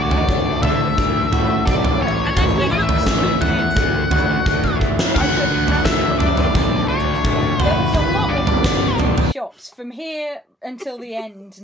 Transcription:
Already playing: picked electric bass D2, clean electric guitar D3 F#4, lead electric guitar D5
0.11 floor tom
0.28 picked electric bass D2, clean electric guitar D4, kick
0.62 picked electric bass D3, clean electric guitar A3, lead electric guitar E5, floor tom, mid tom
0.98 picked electric bass D2, clean electric guitar D4, kick
1.31 picked electric bass A2, clean electric guitar F#4, floor tom
1.66 picked electric bass B1, clean electric guitar D4, lead electric guitar D5, kick
1.85 floor tom
2.01 picked electric bass A1, clean electric guitar A2, lead electric guitar C#5
2.37 picked electric bass A1, clean electric guitar A2, kick, floor tom
2.71 picked electric bass A1, clean electric guitar E4, lead electric guitar E5
2.89 floor tom
3.06 picked electric bass A1, clean electric guitar C#4, kick, snare
3.41 picked electric bass E2, clean electric guitar A3, lead electric guitar F#5, floor tom
3.76 picked electric bass D2, clean electric guitar D3, kick
4.11 picked electric bass D2, clean electric guitar F#4, floor tom
4.46 picked electric bass D2, clean electric guitar D4, kick
4.64 kick
4.80 clean electric guitar A3, kick
4.99 snare
5.15 picked electric bass D2, clean electric guitar D3, lead electric guitar F#5, kick, floor tom, crash
5.50 picked electric bass D2, clean electric guitar D3
5.68 floor tom
5.85 picked electric bass D2, clean electric guitar A3, lead electric guitar E5, kick, snare
6.19 picked electric bass F#2, clean electric guitar D4, lead electric guitar D5, floor tom
6.37 floor tom
6.54 picked electric bass B1, clean electric guitar D3, kick, floor tom
6.88 picked electric bass D2, clean electric guitar D4, lead electric guitar C#5
7.24 picked electric bass D2, clean electric guitar A3, kick, mid tom
7.59 picked electric bass F#1, clean electric guitar F#4, floor tom
7.64 lead electric guitar B4
7.94 picked electric bass G1, clean electric guitar G2, lead electric guitar B4, kick, floor tom
8.29 picked electric bass G1, clean electric guitar G3, lead electric guitar D5
8.47 floor tom
8.63 picked electric bass G1, clean electric guitar B3, kick, snare
8.97 picked electric bass B1, clean electric guitar D4, floor tom
9.18 floor tom

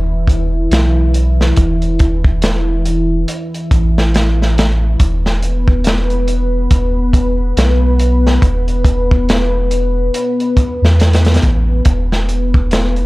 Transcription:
Already playing: sub bass E1, analog synth pad E3 E4
0.27 kick, closed hi-hat
0.71 sub bass B1, snare, closed hi-hat
1.14 closed hi-hat
1.41 snare
1.56 sub bass E1, kick, closed hi-hat
1.82 closed hi-hat
1.99 kick, closed hi-hat
2.24 kick
2.42 snare, closed hi-hat
2.85 closed hi-hat
3.28 closed hi-hat
3.54 closed hi-hat
3.71 sub bass A1, kick, closed hi-hat
3.98 snare
4.14 snare, closed hi-hat
4.42 snare
4.58 snare, closed hi-hat
4.99 sub bass E1, analog synth pad B3 B4, kick, closed hi-hat
5.26 snare
5.42 closed hi-hat
5.68 kick
5.84 snare, closed hi-hat
6.10 closed hi-hat
6.28 closed hi-hat
6.71 sub bass E1, kick, closed hi-hat
7.13 kick, closed hi-hat
7.57 sub bass B1, snare, closed hi-hat
7.99 closed hi-hat
8.27 snare
8.42 sub bass E1, kick, closed hi-hat
8.68 closed hi-hat
8.85 kick, closed hi-hat
9.11 kick
9.29 snare, closed hi-hat
9.71 closed hi-hat
10.14 closed hi-hat
10.40 closed hi-hat
10.57 kick, closed hi-hat
10.82 sub bass E2, snare
11.00 snare, closed hi-hat
11.13 snare, closed hi-hat
11.24 snare, closed hi-hat
11.34 snare, closed hi-hat
11.42 sub bass A1, kick, closed hi-hat
11.85 sub bass E1, kick, closed hi-hat
12.12 snare
12.29 closed hi-hat
12.54 kick
12.71 snare, closed hi-hat
12.96 closed hi-hat

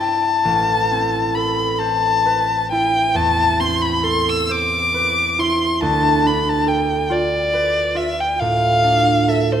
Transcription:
Already playing: harp G2 C4 B4 C5 D5, violin A5
0.00 harp E4
0.45 harp A1
0.92 harp C4
1.35 harp A4, violin B5
1.79 harp C5, violin A5
2.25 harp B4
2.71 harp E4, violin G5
3.14 harp E2, violin A5
3.60 harp C4, violin C6
3.82 violin B5
4.03 harp A4, violin C6
4.30 violin E6
4.49 harp C5, violin D6
4.94 harp B4
5.39 harp E4, violin C6
5.82 harp D2, violin A5
6.24 harp D4, violin B5
6.49 violin A5
6.66 harp A4, violin G5
7.10 harp F4, violin D5
7.53 harp B4
7.95 harp F4, violin E5
8.21 violin G5
8.40 harp A2, violin F5
8.83 harp D4
9.28 harp A4, violin E5
9.53 violin C5

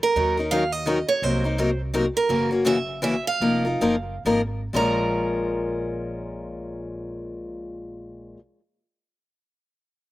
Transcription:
0.03 steel-string acoustic guitar A#4
0.16 upright bass D#2, steel-string acoustic guitar D#3 F#3 C#4 D#4 A#4
0.37 steel-string acoustic guitar C#4 D#4 A#4
0.51 steel-string acoustic guitar D#3 F#3 C#4 D#4 A#4 F5
0.72 steel-string acoustic guitar D#5
0.86 steel-string acoustic guitar D#3 F#3 C#4 D#4 A#4
1.09 steel-string acoustic guitar C#5
1.22 upright bass C2, steel-string acoustic guitar C3 F#3 A#3 D#4 A#4 C5
1.44 steel-string acoustic guitar A#3 D#4 A#4
1.58 steel-string acoustic guitar C3 F#3 A#3 D#4 A#4
1.94 steel-string acoustic guitar C3 F#3 A#3 D#4 A#4
2.17 steel-string acoustic guitar A#4
2.29 upright bass F#1, steel-string acoustic guitar C#3 E3 A#3 C#4 F#4
2.51 steel-string acoustic guitar A#3 C#4 F#4
2.65 steel-string acoustic guitar C#3 E3 A#3 C#4 F#4 E5
3.02 steel-string acoustic guitar C#3 E3 A#3 C#4 F#4 E5
3.27 steel-string acoustic guitar F5
3.40 upright bass F1, steel-string acoustic guitar F3 A#3 D#4 F4 A#4
3.65 steel-string acoustic guitar D#4 F4 A#4
3.81 upright bass F#1, steel-string acoustic guitar F3 A#3 D#4 F4 A#4
4.25 upright bass G#1, steel-string acoustic guitar F3 A#3 D#4 F4 A#4
4.73 upright bass A#1, steel-string acoustic guitar A#2 F3 G#3 C#4 F4 A#4 A#5

